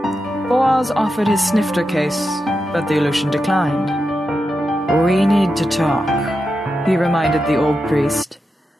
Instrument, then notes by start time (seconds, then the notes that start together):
grand piano
0.04 G2 A#5
0.24 D5
0.34 D4
0.44 A#4
0.66 D3
0.86 D5
0.96 D4
1.06 A#5
1.26 F#2 A5
1.47 D5
1.58 D4
1.68 C5
1.88 F#3
2.08 D5
2.17 D4
2.27 A5
2.47 G2 G5
2.67 D5
2.77 D4
2.87 A#4
3.07 D3
3.27 D5
3.38 D4
3.47 G5
3.67 D3 D5
3.88 G5
3.98 D4
4.08 D5
4.28 D3 A#4
4.49 D5
4.59 D4
4.68 G5
4.88 D2 F5
5.08 D5
5.18 D4
5.29 A4
5.49 A2
5.70 D5
5.79 D4
5.88 F5
6.08 C#2 G5
6.27 E5
6.47 A4
6.66 C#3
6.85 E5
7.05 G5
7.24 D2 F5
7.43 D5
7.54 D4
7.64 A4
7.84 A2
8.03 D5
8.13 D4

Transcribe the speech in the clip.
Boaz offered his snifter case, but the Aleutian declined. We need to talk, he reminded the old priest.